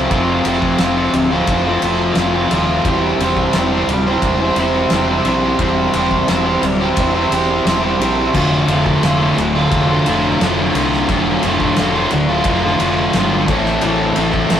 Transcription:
Already playing: overdriven electric guitar F3 A3 C4 F4
0.10 fingered electric bass F1, overdriven electric guitar F2 C3 F3 A3 C4 F4, kick, ride
0.45 fingered electric bass F1, overdriven electric guitar F3 A3 C4 F4, ride
0.62 kick
0.78 fingered electric bass F1, overdriven electric guitar F2 C3 F3 A3 C4 F4, snare, ride
0.97 overdriven electric guitar F3 A3 C4 F4
1.14 fingered electric bass D1, muted overdriven electric guitar stroke, ride
1.30 overdriven electric guitar F3 A3 C4 F4
1.47 fingered electric bass F1, kick, ride
1.65 overdriven electric guitar F3 A3 C4 F4
1.82 fingered electric bass F1, overdriven electric guitar F3 A3 C4 F4, ride
2.15 fingered electric bass F1, overdriven electric guitar F2 C3 F3 A3 C4 F4, snare, ride
2.35 overdriven electric guitar F3 A3 C4 F4
2.51 fingered electric bass D#1, overdriven electric guitar F3 A3 C4 F4, ride
2.84 fingered electric bass E1, overdriven electric guitar C3 G3 C4 E4, kick, ride
2.88 overdriven electric guitar G4 C5
3.18 fingered electric bass E1, overdriven electric guitar C4 E4, ride
3.23 overdriven electric guitar G4 C5
3.37 kick
3.53 fingered electric bass E1, overdriven electric guitar C3 G3 C4 E4 G4, snare, ride
3.57 overdriven electric guitar C5
3.72 overdriven electric guitar C4 E4 G4 C5
3.87 fingered electric bass D1, muted overdriven electric guitar stroke, ride
4.07 overdriven electric guitar C4 E4 G4 C5
4.22 fingered electric bass E1, kick, ride
4.41 overdriven electric guitar C4 E4 G4 C5
4.56 fingered electric bass E1, overdriven electric guitar C4 E4, ride
4.60 overdriven electric guitar G4 C5
4.90 fingered electric bass E1, overdriven electric guitar C3 G3 C4 E4 G4, snare, ride
4.95 overdriven electric guitar C5
5.09 overdriven electric guitar C4 E4 G4 C5
5.25 fingered electric bass A#1, overdriven electric guitar C4 E4 G4 C5, ride
5.58 fingered electric bass E1, overdriven electric guitar C3 G3 C4 E4 G4 C5, kick, ride
5.94 fingered electric bass E1, overdriven electric guitar C4 E4 G4 C5, ride
6.11 kick
6.28 fingered electric bass E1, overdriven electric guitar C3 G3 C4 E4 G4 C5, snare, ride
6.45 overdriven electric guitar C4 E4 G4 C5
6.62 fingered electric bass D1, muted overdriven electric guitar stroke, ride
6.80 overdriven electric guitar C4 E4 G4 C5
6.97 fingered electric bass E1, kick, ride
7.14 overdriven electric guitar C4 E4 G4 C5
7.31 fingered electric bass E1, overdriven electric guitar C4 E4 G4 C5, ride
7.65 fingered electric bass E1, overdriven electric guitar C3 G3 C4 E4 G4 C5, snare, ride
7.82 overdriven electric guitar C4 E4 G4 C5
7.99 fingered electric bass A#1, overdriven electric guitar C4 E4 G4 C5, ride
8.34 fingered electric bass F1, overdriven electric guitar D2 A2 D3 A3 F4, kick, crash
8.68 fingered electric bass F1, overdriven electric guitar A2 D3 A3, ride
8.72 overdriven electric guitar F4
8.86 kick
9.02 fingered electric bass F1, overdriven electric guitar D2 A2 D3 A3 F4, snare, ride
9.20 overdriven electric guitar D3 A3 F4
9.38 fingered electric bass D1, muted overdriven electric guitar stroke, ride
9.55 overdriven electric guitar D3 A3 F4
9.71 fingered electric bass F1, kick, ride
9.90 overdriven electric guitar D3 A3 F4
10.06 fingered electric bass F1, distorted electric guitar D2, overdriven electric guitar A2 D3 A3 F4, ride
10.41 fingered electric bass F1, overdriven electric guitar D2 A2 D3 A3 F4, snare, ride
10.58 overdriven electric guitar D3 A3 F4
10.75 fingered electric bass C2, overdriven electric guitar A2 D3 A3 F4, ride
10.93 snare
11.09 fingered electric bass F1, overdriven electric guitar D2 A2 D3 A3 F4, kick, ride
11.43 fingered electric bass F1, overdriven electric guitar A2 D3 A3 F4, ride
11.60 kick
11.76 fingered electric bass F1, overdriven electric guitar D2 A2 D3 A3, snare, ride
11.81 overdriven electric guitar F4
11.95 overdriven electric guitar D3 A3 F4
12.11 fingered electric bass D1, muted overdriven electric guitar stroke, ride
12.29 overdriven electric guitar D3 A3 F4
12.44 fingered electric bass F1, kick, ride
12.63 overdriven electric guitar D3 A3 F4
12.79 fingered electric bass F1, overdriven electric guitar A2 D3 A3 F4, ride
12.84 distorted electric guitar D2
13.13 fingered electric bass G1, overdriven electric guitar D2 A2 D3 A3 F4, snare, ride
13.32 overdriven electric guitar D3 A3 F4
13.48 fingered electric bass A1, overdriven electric guitar A2 E3 A3 C4 E4 A4, kick, ride
13.65 snare
13.81 fingered electric bass A1, overdriven electric guitar A2 E3 A3 C4 E4 A4, ride
14.16 fingered electric bass A1, overdriven electric guitar A3 C4 E4, ride
14.20 overdriven electric guitar A4
14.34 kick
14.50 fingered electric bass A1, overdriven electric guitar A2 E3 A3 C4 E4, snare, ride
14.54 overdriven electric guitar A4

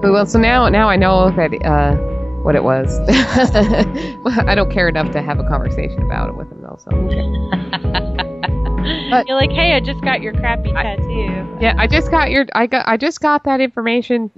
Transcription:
0.02 tine electric piano E3 A3 C#4 A4, snare, closed hi-hat, shaker
0.21 shaker
0.34 sub bass B1, vibraphone D#5 D#6, kick, closed hi-hat, shaker
0.52 shaker
0.64 vibraphone C#5 C#6, kick, closed hi-hat, shaker
0.84 shaker
0.97 sub bass A1, vibraphone B4 B5, kick, shaker
1.14 tine electric piano E3 A3 C#4 A4, shaker
1.28 snare, closed hi-hat, shaker
1.46 shaker
1.59 sub bass C2, shaker
1.78 shaker
1.90 sub bass B1, tine electric piano F#3 C#4 D#4 B4, vibraphone C#5 C#6, kick, closed hi-hat, shaker
2.09 snare, shaker
2.21 vibraphone B4 B5, shaker
2.39 shaker
2.53 snare, closed hi-hat, shaker
2.71 shaker
2.84 sub bass G#1, tine electric piano F#3 C#4 D#4 B4, vibraphone D#5 D#6, kick, closed hi-hat, shaker
3.01 shaker
3.14 vibraphone C#5 C#6, closed hi-hat, shaker
3.34 shaker
3.47 sub bass F#1, vibraphone B4 B5, kick, shaker
3.64 tine electric piano F#3 C#4 D#4 B4, shaker
3.78 snare, closed hi-hat, shaker
3.96 shaker
4.09 shaker
4.28 shaker
4.40 sub bass F#1, tine electric piano F#3 B3 C#4 B4, vibraphone C#5 C#6, kick, closed hi-hat, shaker
4.60 shaker
4.71 vibraphone B4 B5, shaker
4.89 shaker
5.03 tine electric piano F#3 B3 C#4 B4, snare, closed hi-hat, shaker
5.21 shaker
5.34 sub bass G#1, vibraphone D#5 D#6, kick, closed hi-hat, shaker
5.52 shaker
5.65 vibraphone C#5 C#6, kick, closed hi-hat, shaker
5.84 shaker
5.97 sub bass F#1, vibraphone B4 B5, kick, shaker
6.14 tine electric piano F#3 B3 C#4 B4, shaker
6.90 sub bass C#2, tine electric piano E3 B3 C#4 G#4, vibraphone C#5 C#6, kick, closed hi-hat, shaker
7.09 snare, shaker
7.21 vibraphone B4 B5, shaker
7.40 shaker
7.53 snare, closed hi-hat, shaker
7.71 shaker
7.83 sub bass B1, tine electric piano E3 B3 C#4 G#4, vibraphone D#5 D#6, kick, closed hi-hat, shaker
8.02 shaker
8.15 vibraphone C#5 C#6, closed hi-hat, shaker
8.35 shaker
8.47 sub bass G#1, vibraphone B4 B5, kick, shaker
8.64 tine electric piano E3 B3 C#4 G#4, shaker
8.78 snare, closed hi-hat, shaker
8.96 shaker
9.09 shaker
9.28 shaker
9.40 sub bass A1, tine electric piano E3 A3 C#4 A4, vibraphone C#5 C#6, kick, closed hi-hat, shaker
9.59 snare, shaker
9.71 vibraphone B4 B5, shaker
9.90 shaker
10.03 tine electric piano E3 A3 C#4 A4, snare, closed hi-hat, shaker
10.21 shaker
10.34 sub bass B1, vibraphone D#5 D#6, kick, closed hi-hat, shaker
10.52 shaker
10.65 vibraphone C#5 C#6, kick, closed hi-hat, shaker
10.84 shaker
10.97 sub bass A1, vibraphone B4 B5, kick, shaker
11.14 tine electric piano E3 A3 C#4 A4, shaker
11.28 snare, closed hi-hat, shaker
11.46 shaker
11.59 sub bass C2, shaker
11.78 shaker
11.90 sub bass B1, tine electric piano F#3 C#4 D#4 B4, vibraphone C#5 C#6, kick, closed hi-hat, shaker
12.09 snare, shaker
12.21 vibraphone B4 B5, shaker

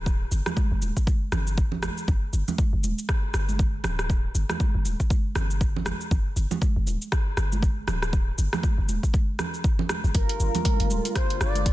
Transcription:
Already playing: 808-style bass D1
0.06 kick, cabasa
0.32 808-style bass G1, cabasa
0.46 cross-stick, high conga, low conga, cabasa
0.57 kick, high conga, cabasa
0.71 808-style bass G1
0.82 808-style bass D1, high conga, cabasa
0.97 kick, cabasa
1.07 kick, high conga, cabasa
1.32 808-style bass G1, cross-stick, low conga, cabasa
1.47 cabasa
1.57 kick, cabasa
1.72 low conga
1.83 cross-stick, high conga, low conga, cabasa
1.97 cabasa
2.08 808-style bass G1, kick, cabasa
2.33 808-style bass G1, cabasa
2.48 high conga, low conga, cabasa
2.58 kick, high conga, cabasa
2.73 808-style bass G1
2.84 808-style bass D1, high conga, cabasa
2.98 cabasa
3.09 kick, cross-stick, cabasa
3.34 808-style bass G1, cross-stick, cabasa
3.49 high conga, cabasa
3.59 kick, cabasa
3.84 808-style bass D1, cross-stick, low conga, cabasa
3.99 cross-stick, cabasa
4.10 kick, cabasa
4.35 808-style bass G1, cabasa
4.49 cross-stick, high conga, low conga, cabasa
4.60 kick, high conga, cabasa
4.75 808-style bass G1
4.85 808-style bass D1, high conga, cabasa
5.00 kick, cabasa
5.10 kick, high conga, cabasa
5.35 808-style bass G1, cross-stick, low conga, cabasa
5.50 cabasa
5.61 kick, cabasa
5.76 low conga
5.85 cross-stick, high conga, low conga, cabasa
6.01 cabasa
6.11 808-style bass G1, kick, cabasa
6.36 808-style bass G1, cabasa
6.51 high conga, low conga, cabasa
6.61 kick, high conga, cabasa
6.76 808-style bass G1
6.87 808-style bass D1, high conga, cabasa
7.02 cabasa
7.12 kick, cross-stick, cabasa
7.37 808-style bass G1, cross-stick, cabasa
7.52 high conga, cabasa
7.63 kick, cabasa
7.87 808-style bass D1, cross-stick, low conga, cabasa
8.02 cross-stick, cabasa
8.13 kick, cabasa
8.38 808-style bass G1, cabasa
8.53 cross-stick, high conga, low conga, cabasa
8.63 kick, high conga, cabasa
8.78 808-style bass G1
8.89 808-style bass D1, high conga, cabasa
9.03 kick, cabasa
9.13 kick, high conga, cabasa
9.39 cross-stick, low conga, cabasa
9.54 cabasa
9.64 kick, cabasa
9.79 low conga
9.89 cross-stick, high conga, low conga, cabasa
10.04 808-style bass G1, cabasa
10.15 808-style bass G1, analog synth pad D3 G3 A#3 F4, analog synth lead A#4, kick, closed hi-hat, cabasa
10.29 closed hi-hat
10.40 808-style bass G1, cabasa
10.55 closed hi-hat, high conga, low conga, cabasa
10.65 kick, closed hi-hat, high conga, cabasa
10.80 808-style bass G1, closed hi-hat
10.90 808-style bass D1, high conga, cabasa
11.05 closed hi-hat, cabasa
11.16 analog synth lead C5, kick, cross-stick, closed hi-hat, cabasa
11.30 closed hi-hat
11.41 808-style bass G1, analog synth lead D5, cross-stick, cabasa
11.55 closed hi-hat, high conga, cabasa
11.66 kick, closed hi-hat, cabasa

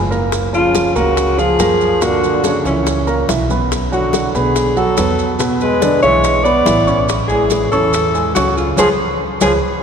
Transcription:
Already playing: upright bass F#1, trombone C#3, alto saxophone F4
0.10 grand piano A#3 A#4 A#5, maracas
0.32 high bongo, high conga, maracas
0.53 trombone C#3, grand piano F3 F4 F5, alto saxophone F4, high conga, maracas
0.75 high bongo, high conga, maracas
0.95 upright bass C#2, trombone C#3, grand piano A#3 A#4 A#5, alto saxophone F#4, high conga, low conga, maracas
1.17 high bongo, high conga, maracas
1.38 grand piano F3 F4 F5, trombone F3, alto saxophone G#4, high conga, maracas
1.59 upright bass F#2, grand piano A#3 A#4 A#5, high bongo, low bongo, high conga, maracas
1.81 high conga, maracas
2.01 grand piano A#2 A#3 A#4, trombone D3, alto saxophone F#4, high bongo, high conga, maracas
2.23 high bongo, high conga, maracas
2.44 grand piano C#3 C#4 C#5, high bongo, high conga, maracas
2.65 upright bass C#2, trombone A#2, grand piano E3 E4 E5, alto saxophone C#4, high bongo, high conga, maracas
2.87 high bongo, high conga, maracas
3.06 grand piano A#3 A#4 A#5, high bongo, high conga, maracas
3.28 upright bass B1, grand piano E3 E4 E5, high bongo, low bongo, high conga, maracas
3.50 grand piano B3 B4 B5, high conga, maracas
3.71 high bongo, high conga, maracas
3.92 trombone D3, grand piano F#3 F#4 F#5, alto saxophone F#4, high conga, maracas
4.13 high bongo, high conga, maracas
4.34 upright bass B2, trombone D3, grand piano B3 B4 B5, alto saxophone G#4, high conga, low conga, maracas
4.55 high bongo, high conga, maracas
4.77 grand piano F#3 F#4 F#5, trombone F#3, alto saxophone A4, high conga, maracas
4.97 upright bass E2, grand piano B3 B4 B5, high bongo, low bongo, high conga, maracas
5.19 high conga, maracas
5.39 grand piano B2 B3 B4, high bongo, high conga, maracas
5.61 trombone G#3, alto saxophone B4, high bongo, high conga, maracas
5.81 grand piano D3 D4 D5, high bongo, high conga, maracas
6.02 upright bass B1, grand piano E3 E4 E5, trombone G#3, alto saxophone C#5, high bongo, high conga, maracas
6.24 high bongo, high conga, maracas
6.44 grand piano B3 B4 B5, trombone B3, alto saxophone D5, high bongo, high conga, maracas
6.65 upright bass A1, grand piano E3 E4 E5, high bongo, low bongo, high conga, maracas
6.87 grand piano C#4 C#5 C#6, maracas
7.08 high bongo, high conga, maracas
7.28 trombone E3, grand piano G#3 G#4 G#5, alto saxophone G#4, high conga, maracas
7.50 high bongo, high conga, maracas
7.72 upright bass E2, trombone E3, grand piano C#4 C#5 C#6, alto saxophone A4, high conga, low conga, maracas
7.93 high bongo, high conga, maracas
8.14 grand piano G#3 G#4 G#5, high conga, maracas
8.35 upright bass C#2, trombone C#3, grand piano C#4 C#5 C#6, alto saxophone F#4, high bongo, low bongo, high conga, maracas
8.56 trombone C#3, alto saxophone F4, high conga, maracas
8.77 upright bass C#2, trombone F3, grand piano G#4 B4 C#5, alto saxophone G#4, low bongo, high conga, maracas
9.41 upright bass C#2, trombone F3, grand piano G#4 B4 C#5, alto saxophone G#4, low bongo, high conga, maracas

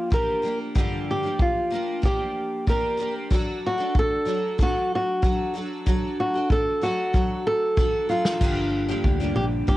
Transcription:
Already playing: steel-string acoustic guitar A#3 D4 G4
0.10 steel-string acoustic guitar F3 A#3 D4 G4, nylon-string guitar A#4, kick
0.42 steel-string acoustic guitar F3 A#3 D4 G4
0.75 steel-string acoustic guitar G2 D3 F3 A#3 D4 G4, kick
1.11 nylon-string guitar G4
1.23 steel-string acoustic guitar F3 A#3 D4 G4
1.39 nylon-string guitar F4, kick
1.70 steel-string acoustic guitar F3 A#3 D4 G4
2.02 steel-string acoustic guitar F3 A#3 D4 G4, nylon-string guitar G4, kick
2.67 steel-string acoustic guitar F3 A#3 D4 G4, nylon-string guitar A#4, kick
2.97 steel-string acoustic guitar F3 A#3 D4 G4
3.30 steel-string acoustic guitar F#3 D4 F#4 A4, kick
3.66 nylon-string guitar F#4
3.78 steel-string acoustic guitar D4 F#4 A4
3.95 nylon-string guitar A4, kick
4.25 steel-string acoustic guitar F#3 D4 F#4 A4
4.58 steel-string acoustic guitar F#3 D4 F#4 A4, kick
4.62 nylon-string guitar F#4
4.95 nylon-string guitar F#4
5.22 steel-string acoustic guitar F#3 D4 F#4 A4, kick
5.54 steel-string acoustic guitar F#3 D4 F#4 A4
5.86 steel-string acoustic guitar F#3 D4 F#4 A4, kick
6.20 nylon-string guitar F#4
6.34 steel-string acoustic guitar D4 F#4 A4
6.50 nylon-string guitar A4, kick
6.81 steel-string acoustic guitar F#3 D4 F#4 A4, nylon-string guitar F#4
7.13 steel-string acoustic guitar F#3 D4 F#4 A4, kick
7.47 nylon-string guitar A4
7.77 steel-string acoustic guitar F#3 D4 F#4 A4, kick
8.09 steel-string acoustic guitar F#3 D4 A4, nylon-string guitar F4
8.25 snare
8.41 fingered electric bass G1, steel-string acoustic guitar G2 D3 F3 A#3 D4 G4, kick, crash
8.89 steel-string acoustic guitar G2 D3 F3 A#3 D4 G4
9.04 fingered electric bass D2, kick
9.20 steel-string acoustic guitar G2 D3 F3 A#3 D4 G4
9.35 fingered electric bass A#1, nylon-string guitar G4
9.67 fingered electric bass G2, steel-string acoustic guitar F3 A#3 D4 G4, nylon-string guitar G4, kick

